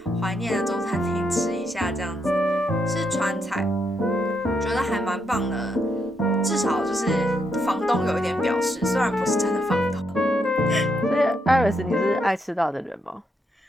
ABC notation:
X:1
M:4/4
L:1/8
Q:"Swing" 1/4=137
K:Bb
V:1 name="Trumpet"
z2 G2 F3 z | z2 d2 c3 z | z2 c2 B3 z | z4 B _A G2 |
=B z ^A _A ^F2 ^A z | B A ^G2 =B z ^c =c- | c2 d z3 c B |]
V:2 name="Grand piano"
B,,,2 [A,B,CD] z F,,,2 [A,B,CD] z | D,,2 [^F,CD] z A,,,2 [F,CD] z | [G,,G,]2 [G,A,B,F] z D,,2 [G,A,B,F] z | C,,2 [A,B,CD=E] z [G,,,G,,]2 [A,B,CDE] z |
[=B,,,^D,]2 [^A,=B,^C^D] z ^F,,,2 [A,B,CD] z | =B,,,2 [^G,A,=B,^C^D] z ^F,,,2 [G,A,B,CD] z | [B,,,D,]2 [A,B,CD] z F,,,2 [A,B,CD] z |]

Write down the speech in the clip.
怀念的中餐厅吃一下，这样子是川菜，觉得还蛮棒的。至少就是房东有一点表示，虽然不是真的房东。所以，艾瑞斯，你是爱吃辣的人吗？